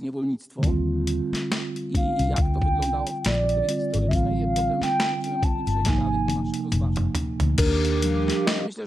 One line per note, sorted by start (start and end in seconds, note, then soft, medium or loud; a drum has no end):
0.59 3.61 D3 medium
0.59 3.63 G3 medium
0.63 1.20 D#2 medium
0.63 3.64 C4 medium
0.63 kick medium
0.63 closed hi-hat medium
0.67 3.66 F4 medium
1.07 closed hi-hat medium
1.32 muted fingered electric bass stroke soft
1.32 snare soft
1.32 closed hi-hat soft
1.52 snare loud
1.52 closed hi-hat medium
1.76 closed hi-hat soft
1.95 2.43 F5 medium
1.95 muted fingered electric bass stroke soft
1.95 kick medium
1.95 closed hi-hat soft
2.19 2.34 C2 medium
2.19 closed hi-hat soft
2.36 2.81 D2 medium
2.36 kick medium
2.36 closed hi-hat medium
2.41 3.26 G5 loud
2.62 kick medium
2.81 3.02 C2 medium
2.81 closed hi-hat medium
3.07 closed hi-hat soft
3.25 3.61 A#1 medium
3.25 4.10 D5 medium
3.25 snare medium
3.25 closed hi-hat medium
3.49 closed hi-hat soft
3.66 4.06 D3 soft
3.66 4.09 G3 soft
3.66 4.11 C4 soft
3.66 closed hi-hat medium
3.70 4.12 F4 soft
3.94 4.09 G#1 medium
3.94 closed hi-hat soft
4.07 5.79 D3 medium
4.07 5.81 G3 soft
4.07 4.16 E5 medium
4.11 4.68 A1 medium
4.11 5.82 C4 medium
4.11 4.82 F5 medium
4.11 kick loud
4.11 closed hi-hat medium
4.16 5.84 F4 medium
4.56 closed hi-hat medium
4.81 5.45 G5 medium
4.81 muted fingered electric bass stroke soft
4.81 snare soft
4.81 closed hi-hat soft
5.00 snare loud
5.00 closed hi-hat medium
5.24 closed hi-hat soft
5.43 5.89 A5 medium
5.43 muted fingered electric bass stroke soft
5.43 kick medium
5.43 closed hi-hat soft
5.67 5.87 G1 medium
5.67 closed hi-hat soft
5.81 5.91 B2 soft
5.81 7.55 F3 soft
5.81 closed hi-hat medium
5.86 6.28 G#1 medium
5.86 7.57 C3 medium
5.86 7.56 A#3 medium
5.86 7.58 D#4 medium
5.86 6.73 G#5 loud
5.86 kick medium
5.86 snare soft
6.28 6.49 F#1 medium
6.28 closed hi-hat medium
6.28 high tom medium
6.54 closed hi-hat soft
6.72 7.08 F1 medium
6.72 closed hi-hat medium
6.72 mid tom medium
6.96 closed hi-hat soft
6.96 mid tom medium
7.15 closed hi-hat medium
7.15 floor tom medium
7.40 7.56 D2 medium
7.40 closed hi-hat soft
7.40 floor tom medium
7.58 8.30 D#2 medium
7.58 8.02 D4 medium
7.58 8.68 G4 medium
7.58 8.48 A#4 medium
7.58 8.68 D6 medium
7.58 kick loud
7.58 closed hi-hat medium
7.58 crash medium
7.85 closed hi-hat soft
8.02 8.63 F3 soft
8.02 8.63 G3 soft
8.02 8.63 D4 medium
8.02 closed hi-hat medium
8.28 snare soft
8.28 closed hi-hat medium
8.47 8.68 G4 medium
8.47 8.68 D#5 medium
8.47 snare loud
8.47 closed hi-hat medium